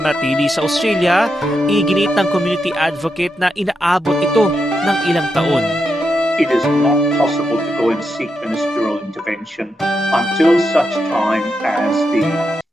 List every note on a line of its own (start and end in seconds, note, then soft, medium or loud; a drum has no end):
0.00 0.77 E3 medium
0.00 0.59 E4 medium
0.00 0.62 E5 medium
0.00 0.63 E5 medium
0.15 high woodblock soft
0.61 0.77 D4 medium
0.61 0.77 D5 medium
0.61 0.81 D5 medium
0.76 1.08 E4 medium
0.76 1.07 E5 medium
0.76 1.05 E5 medium
1.05 1.26 D5 medium
1.05 1.12 E5 medium
1.10 1.25 D4 medium
1.10 1.41 D5 medium
1.25 1.41 C4 medium
1.25 1.42 C5 medium
1.40 3.39 D3 medium
1.40 3.36 D4 medium
1.40 3.39 D5 medium
1.40 3.35 D5 medium
1.40 high woodblock medium
2.06 high woodblock soft
2.06 low woodblock medium
2.72 high woodblock medium
4.05 6.00 D3 medium
4.05 4.13 D4 medium
4.05 4.55 D5 medium
4.05 4.52 D5 loud
4.05 high woodblock medium
4.15 4.20 D4 medium
4.22 4.28 D4 medium
4.29 4.35 D4 medium
4.36 4.41 D4 medium
4.42 4.49 D4 soft
4.50 4.57 D4 medium
4.50 4.73 E5 medium
4.55 4.65 D4 medium
4.55 4.74 E5 medium
4.71 4.76 G4 medium
4.71 5.20 G5 medium
4.71 5.18 G5 loud
4.71 low woodblock soft
4.77 4.85 G4 medium
4.86 4.91 G4 medium
4.92 5.00 G4 medium
5.01 5.06 G4 medium
5.07 5.14 G4 medium
5.15 5.22 G4 medium
5.15 5.34 G5 medium
5.21 5.30 G4 medium
5.21 5.38 G5 medium
5.35 7.27 E3 medium
5.35 5.82 E4 medium
5.35 5.99 E5 medium
5.35 5.87 E5 loud
5.35 high woodblock soft
5.85 6.00 D4 medium
5.85 6.02 D5 medium
6.00 6.46 E4 medium
6.00 6.67 E5 medium
6.00 6.48 E5 loud
6.49 6.64 C4 medium
6.49 6.66 C5 medium
6.63 8.54 D3 medium
6.63 7.09 D4 medium
6.63 7.13 D5 loud
6.63 7.12 D5 medium
6.63 high woodblock medium
7.11 7.27 E4 medium
7.11 7.29 E5 medium
7.11 7.31 E5 medium
7.27 7.58 D4 medium
7.27 7.60 D5 medium
7.27 7.92 D5 medium
7.27 low woodblock soft
7.58 7.89 E4 medium
7.58 7.90 E5 medium
7.90 8.01 D5 medium
7.90 high woodblock soft
7.99 8.08 E5 medium
8.07 8.16 D5 medium
8.14 8.23 E5 medium
8.22 8.30 D5 medium
8.28 8.37 E5 medium
8.36 8.47 D5 medium
8.46 8.54 E5 medium
8.53 8.85 D4 medium
8.53 8.86 D5 medium
8.53 8.85 D5 medium
9.19 high woodblock medium
9.80 11.74 G3 medium
9.80 10.27 G4 medium
9.80 10.46 G5 loud
9.80 10.41 G5 medium
9.80 low woodblock soft
10.31 10.46 G4 medium
10.41 10.94 E5 loud
10.41 10.48 G5 medium
10.46 10.91 E4 medium
10.46 11.11 E5 medium
10.46 high woodblock soft
10.93 11.10 D4 medium
10.93 11.10 D5 medium
11.09 11.56 C4 medium
11.09 11.67 C5 medium
11.09 11.77 C5 medium
11.60 11.75 C4 medium
11.68 11.75 E5 medium
11.74 12.21 D4 medium
11.74 12.24 D5 loud
11.74 12.25 D5 medium
11.74 high woodblock medium
12.21 12.61 E3 medium
12.21 12.61 E4 medium
12.21 12.61 E5 medium
12.21 12.31 E5 medium
12.30 12.41 G5 medium
12.39 12.50 E5 medium
12.39 high woodblock soft
12.39 low woodblock soft
12.48 12.56 G5 medium
12.55 12.61 E5 medium